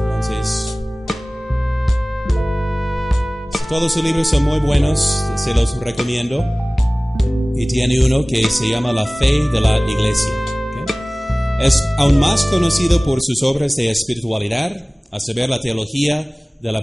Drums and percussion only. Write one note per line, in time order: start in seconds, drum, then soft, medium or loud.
0.67 closed hi-hat medium
1.08 cross-stick loud
1.08 closed hi-hat medium
1.88 kick medium
1.88 closed hi-hat medium
2.30 kick loud
2.30 closed hi-hat medium
3.11 kick medium
3.11 closed hi-hat medium
3.53 cross-stick loud
3.53 closed hi-hat medium
4.33 kick medium
4.33 closed hi-hat medium
4.75 kick loud
4.75 closed hi-hat medium
5.56 kick medium
5.56 closed hi-hat medium
5.98 cross-stick loud
5.98 closed hi-hat medium
6.78 kick medium
6.78 closed hi-hat medium
7.20 kick loud
7.20 closed hi-hat medium
8.01 kick medium
8.01 closed hi-hat medium
8.43 cross-stick loud
8.43 closed hi-hat medium
9.23 kick medium
9.23 closed hi-hat medium
9.64 kick loud
9.64 closed hi-hat medium
10.47 closed hi-hat medium
10.88 cross-stick loud
10.88 closed hi-hat medium
11.68 kick medium
11.68 closed hi-hat medium
12.10 kick loud
12.10 closed hi-hat medium
12.91 kick medium
12.91 closed hi-hat medium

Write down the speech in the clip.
Entonces, todos sus libros son muy buenos, se los recomiendo y tiene uno que se llama La Fe de la Iglesia. Es aún más conocido por sus obras de espiritualidad, a saber la teología de la